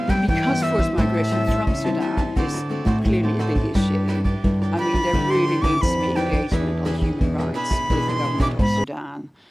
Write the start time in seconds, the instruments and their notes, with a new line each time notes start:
Already playing: nylon-string guitar C3 G3 B3 E4, flute F5
0.08 nylon-string guitar G3, cavaquinho E4 B4 C5 E5, flute G5, kick, cross-stick, ride
0.28 nylon-string guitar G2 E3, flute G5, kick, ride
0.46 nylon-string guitar G3 B3 E4, cavaquinho B4 C5 E5
0.62 cavaquinho E4 B4 C5 E5, flute E5, cross-stick, ride
0.78 cavaquinho B4 C5 E5, kick, ride
0.97 nylon-string guitar A2 G3 C4 E4, cavaquinho G4 C5 E5 A5, flute E5, kick, cross-stick, ride
1.31 nylon-string guitar G3 C4 E4, cavaquinho G4 C5 E5 A5, cross-stick, ride
1.47 cavaquinho C5 E5 A5, kick, ride
1.67 nylon-string guitar C#3 E3, kick, ride
1.84 nylon-string guitar G3 C4 E4, cavaquinho C5 E5 A5, cross-stick
2.00 cavaquinho G4 C5 E5 A5, ride
2.17 cavaquinho C5 E5 A5, kick, cross-stick, ride
2.36 nylon-string guitar D3 A3 C4 F#4, cavaquinho F#4 A4 C5 D5, kick, ride
2.54 cross-stick
2.69 nylon-string guitar A3 C4 F#4, cavaquinho F#4 A4 C5 D5, ride
2.85 nylon-string guitar A2, cavaquinho F#4 A4 C5 D5, kick, cross-stick, ride
3.05 nylon-string guitar A2, kick, ride
3.23 nylon-string guitar A3 C4 F#4, cavaquinho A4 C5 D5
3.39 cavaquinho F#4 A4 C5 D5, cross-stick, ride
3.55 cavaquinho A4 C5 D5, kick, ride
3.74 nylon-string guitar G2 G3 D4 E4 B4, cavaquinho E4 G4 B4 D5, kick, cross-stick, ride
3.93 nylon-string guitar D4 E4 B4
4.08 cavaquinho E4 G4 B4 D5, cross-stick, ride
4.24 cavaquinho G4 B4 D5, kick, ride
4.43 nylon-string guitar G2 D3 D4 E4 B4, kick, ride
4.61 cavaquinho G4 B4 D5, cross-stick
4.77 cavaquinho E4 G4 B4 D5, flute B5, ride
4.93 cavaquinho G4 B4 D5, kick, cross-stick, ride
5.13 nylon-string guitar D3 G3 D4 E4 B4, cavaquinho E4 G4 B4 D5, kick, ride
5.30 flute C6, cross-stick
5.46 cavaquinho E4 G4 B4 D5, ride
5.62 nylon-string guitar D3 D4 E4 B4, cavaquinho E4 G4 B4 D5, flute D6, kick, cross-stick, ride
5.81 nylon-string guitar F2 D3, flute B5, kick, ride
6.00 cavaquinho G4 B4 D5
6.15 nylon-string guitar D4 E4 B4, cavaquinho E4 G4 B4 D5, flute G5, cross-stick, ride
6.31 cavaquinho G4 B4 D5, kick, ride
6.51 nylon-string guitar E2 E3 D4 G#4 B4, cavaquinho D4 G#4 B4 E5, kick, cross-stick, ride
6.84 nylon-string guitar D4 G#4 B4, cavaquinho D4 G#4 B4 E5, cross-stick, ride
7.01 cavaquinho G#4 B4 E5, kick, ride
7.21 nylon-string guitar E2 B2, kick, ride
7.38 nylon-string guitar D4 G#4 B4, cavaquinho G#4 B4 E5, cross-stick
7.54 cavaquinho D4 G#4 B4 E5, flute B5, ride
7.70 cavaquinho G#4 B4 E5, kick, cross-stick, ride
7.89 nylon-string guitar B2 E3 D4 G#4 B4, cavaquinho D4 G#4 B4 E5, kick, ride
8.08 flute C6, cross-stick
8.23 cavaquinho D4 G#4 B4 E5, nylon-string guitar D4 G#4 B4, ride
8.38 nylon-string guitar B2, cavaquinho D4 G#4 B4 E5, flute D6, kick, cross-stick, ride
8.59 nylon-string guitar G#2 B2, flute B5, kick, ride
8.76 nylon-string guitar D4 G#4 B4, cavaquinho G#4 B4 E5